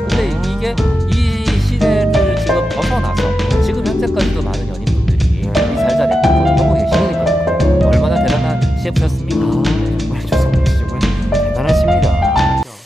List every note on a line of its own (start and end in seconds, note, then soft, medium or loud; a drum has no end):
0.00 0.81 A#4 medium
0.10 0.75 F#1 medium
0.10 snare loud
0.10 closed hi-hat medium
0.10 maracas medium
0.31 high conga medium
0.31 maracas soft
0.43 closed hi-hat medium
0.43 low conga medium
0.43 maracas medium
0.65 maracas soft
0.78 1.31 F1 loud
0.78 1.42 A4 medium
0.78 kick loud
0.78 closed hi-hat loud
0.78 maracas medium
1.00 maracas soft
1.12 kick medium
1.12 closed hi-hat medium
1.12 high conga soft
1.12 low conga medium
1.12 maracas soft
1.33 muted fretless electric bass stroke soft
1.33 high conga medium
1.33 maracas soft
1.45 2.11 G1 medium
1.45 snare loud
1.45 closed hi-hat medium
1.45 maracas medium
1.66 maracas soft
1.79 2.29 G3 medium
1.79 2.29 A3 soft
1.79 2.30 D#4 medium
1.79 2.16 D#5 loud
1.79 closed hi-hat medium
1.79 low conga soft
1.79 maracas soft
2.00 maracas soft
2.13 2.67 A1 medium
2.13 2.50 D5 loud
2.13 kick medium
2.13 snare medium
2.13 closed hi-hat medium
2.13 maracas medium
2.36 snare soft
2.36 maracas soft
2.47 3.13 C5 medium
2.47 closed hi-hat medium
2.47 maracas soft
2.70 muted fretless electric bass stroke soft
2.70 snare medium
2.70 high conga medium
2.70 maracas soft
2.82 3.48 F1 medium
2.82 snare medium
2.82 closed hi-hat medium
2.82 maracas medium
3.04 high conga medium
3.04 maracas soft
3.17 3.53 B4 medium
3.17 snare loud
3.17 closed hi-hat medium
3.17 low conga medium
3.17 maracas medium
3.39 snare medium
3.39 maracas soft
3.51 4.03 E1 loud
3.51 3.83 A4 medium
3.51 kick loud
3.51 closed hi-hat loud
3.51 maracas medium
3.74 maracas soft
3.84 4.83 G3 medium
3.84 4.83 D4 soft
3.84 4.84 F#4 medium
3.84 closed hi-hat medium
3.84 high conga soft
3.84 low conga medium
3.84 maracas soft
4.06 muted fretless electric bass stroke soft
4.06 high conga medium
4.06 maracas soft
4.19 4.84 F#1 medium
4.19 snare loud
4.19 closed hi-hat medium
4.19 maracas medium
4.41 maracas soft
4.53 closed hi-hat medium
4.53 low conga soft
4.53 maracas soft
4.74 maracas soft
4.87 5.52 A1 loud
4.87 kick loud
4.87 closed hi-hat medium
4.87 maracas medium
5.08 kick medium
5.08 maracas soft
5.20 kick medium
5.20 closed hi-hat medium
5.20 maracas soft
5.43 high conga medium
5.43 maracas soft
5.55 6.21 D#2 medium
5.55 5.60 D5 medium
5.55 snare loud
5.55 closed hi-hat medium
5.55 maracas medium
5.77 6.12 E5 medium
5.77 high conga medium
5.77 maracas soft
5.89 closed hi-hat medium
5.89 low conga medium
5.89 maracas medium
6.11 6.24 F#5 medium
6.11 maracas soft
6.23 6.76 D2 loud
6.23 6.72 F3 medium
6.23 6.72 G3 soft
6.23 6.72 C4 medium
6.23 6.72 E4 medium
6.23 6.45 G5 loud
6.23 kick loud
6.23 closed hi-hat medium
6.23 maracas medium
6.45 6.58 F5 medium
6.45 maracas soft
6.57 6.93 E5 medium
6.57 kick loud
6.57 closed hi-hat medium
6.57 high conga soft
6.57 low conga medium
6.57 maracas soft
6.78 muted fretless electric bass stroke soft
6.78 high conga medium
6.78 maracas soft
6.91 7.57 E2 medium
6.91 7.14 C5 medium
6.91 snare loud
6.91 closed hi-hat medium
6.91 maracas medium
7.13 7.27 E5 medium
7.13 maracas soft
7.26 7.48 D5 medium
7.26 closed hi-hat medium
7.26 low conga medium
7.26 maracas soft
7.47 7.61 C5 medium
7.47 maracas soft
7.59 8.25 C#2 loud
7.59 8.92 F3 medium
7.59 8.92 B3 soft
7.59 8.93 D#4 medium
7.59 7.82 C#5 medium
7.59 kick medium
7.59 closed hi-hat medium
7.59 maracas medium
7.81 8.16 D#5 medium
7.81 kick medium
7.81 maracas soft
7.93 kick medium
7.93 closed hi-hat medium
7.93 maracas soft
8.15 8.80 F5 medium
8.15 high conga medium
8.15 maracas medium
8.28 8.93 B1 loud
8.28 snare loud
8.28 closed hi-hat medium
8.28 maracas medium
8.50 high conga medium
8.50 maracas soft
8.61 kick medium
8.61 closed hi-hat medium
8.61 low conga medium
8.61 maracas medium
8.84 maracas soft
8.96 9.49 C2 medium
8.96 kick loud
8.96 closed hi-hat loud
8.96 maracas medium
9.18 maracas soft
9.29 11.65 E3 medium
9.29 11.65 A3 medium
9.29 11.65 D4 medium
9.29 closed hi-hat medium
9.29 high conga soft
9.29 low conga medium
9.29 maracas soft
9.52 muted fretless electric bass stroke soft
9.52 high conga medium
9.52 maracas soft
9.64 10.30 A1 medium
9.64 snare loud
9.64 closed hi-hat medium
9.64 maracas medium
9.86 maracas soft
9.99 closed hi-hat medium
9.99 low conga soft
9.99 maracas soft
10.20 maracas soft
10.32 10.97 C2 loud
10.32 11.31 C5 medium
10.32 kick medium
10.32 closed hi-hat loud
10.32 maracas medium
10.54 kick loud
10.54 maracas soft
10.66 kick loud
10.66 closed hi-hat medium
10.66 maracas soft
10.89 high conga medium
10.89 maracas soft
11.01 11.66 F#1 loud
11.01 snare loud
11.01 closed hi-hat medium
11.01 maracas medium
11.22 high conga medium
11.22 maracas soft
11.32 11.69 D5 medium
11.32 closed hi-hat medium
11.32 low conga medium
11.32 maracas medium
11.55 maracas soft
11.67 12.21 F1 loud
11.67 11.90 D#5 loud
11.67 kick loud
11.67 closed hi-hat loud
11.67 maracas medium
11.88 12.24 F5 loud
11.88 maracas soft
12.02 kick medium
12.02 closed hi-hat medium
12.02 high conga soft
12.02 low conga medium
12.02 maracas soft
12.22 12.37 G5 medium
12.22 muted fretless electric bass stroke soft
12.22 high conga medium
12.22 maracas soft
12.36 12.63 C2 medium
12.36 12.63 A5 loud
12.36 snare loud
12.36 closed hi-hat medium
12.36 maracas medium
12.57 maracas soft